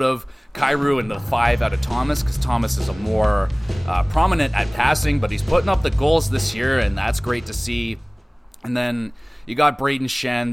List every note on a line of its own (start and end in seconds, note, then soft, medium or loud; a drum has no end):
0.57 snare soft
0.82 high tom medium
1.01 mid tom medium
1.14 mid tom medium
1.28 floor tom medium
1.36 floor tom medium
1.45 1.67 C2 medium
1.45 kick loud
1.45 crash medium
1.70 1.86 C2 medium
1.70 closed hi-hat medium
1.89 2.12 A1 medium
1.89 snare loud
1.89 closed hi-hat medium
2.16 2.32 B1 medium
2.16 kick medium
2.16 closed hi-hat medium
2.35 2.65 C2 medium
2.35 kick medium
2.35 closed hi-hat medium
2.62 closed hi-hat medium
2.70 2.89 C2 medium
2.79 snare medium
2.79 closed hi-hat medium
3.05 3.13 F2 medium
3.05 closed hi-hat medium
3.14 3.22 A#1 medium
3.24 3.47 A1 loud
3.24 kick medium
3.24 closed hi-hat medium
3.50 3.66 A1 medium
3.50 kick medium
3.50 closed hi-hat medium
3.61 snare soft
3.68 3.91 F1 medium
3.68 snare loud
3.68 closed hi-hat medium
3.95 4.11 G1 medium
3.95 kick medium
3.95 closed hi-hat medium
4.14 4.36 A1 loud
4.14 kick medium
4.14 closed hi-hat medium
4.38 4.66 A1 medium
4.38 closed hi-hat medium
4.58 snare medium
4.58 closed hi-hat medium
4.84 4.92 D2 medium
4.84 open hi-hat medium
4.93 5.01 G#1 medium
5.02 5.25 G1 loud
5.02 kick loud
5.02 closed hi-hat medium
5.29 5.44 G1 medium
5.29 closed hi-hat medium
5.39 snare soft
5.47 5.70 E1 medium
5.47 snare loud
5.47 closed hi-hat medium
5.62 snare soft
5.73 5.90 F1 medium
5.73 kick medium
5.73 closed hi-hat medium
5.92 6.15 G1 medium
5.92 kick medium
5.92 closed hi-hat medium
6.18 6.46 G1 medium
6.18 closed hi-hat medium
6.36 snare medium
6.36 closed hi-hat medium
6.63 6.71 E1 medium
6.63 closed hi-hat medium
6.72 6.80 F1 medium
6.81 7.04 E1 loud
6.81 kick loud
6.81 closed hi-hat medium
7.08 7.26 G1 medium
7.08 kick medium
7.08 closed hi-hat medium
7.26 7.49 E1 medium
7.26 snare loud
7.26 closed hi-hat medium
7.41 snare soft
7.53 7.69 F1 medium
7.53 kick medium
7.53 closed hi-hat medium
7.72 7.95 G1 medium
7.72 kick medium
7.72 closed hi-hat medium
7.97 8.14 G1 medium
7.97 closed hi-hat medium
8.17 snare loud
8.17 closed hi-hat medium
8.29 8.41 C2 medium
8.42 8.50 F#1 medium
8.42 open hi-hat medium